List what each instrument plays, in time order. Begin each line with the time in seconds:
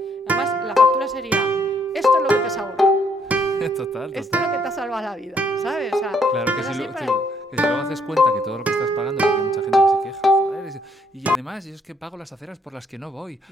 Already playing: koto F4 G4, shamisen D5
0.30 koto F4
0.76 shamisen C5
1.32 koto G4
2.04 shamisen C5
2.29 koto F4, shamisen G#4
2.79 shamisen G4 G#4
3.31 koto G4
4.33 koto F4
5.37 koto G4
5.93 shamisen G#4
6.14 shamisen D5
6.22 shamisen C5
6.47 koto F4
7.08 shamisen C5
7.58 koto D4
7.63 shamisen D5
8.17 shamisen C5
8.66 koto G#4
9.19 koto G4, shamisen G#4
9.73 shamisen G4
10.24 shamisen G4
11.26 shamisen F4, koto G#4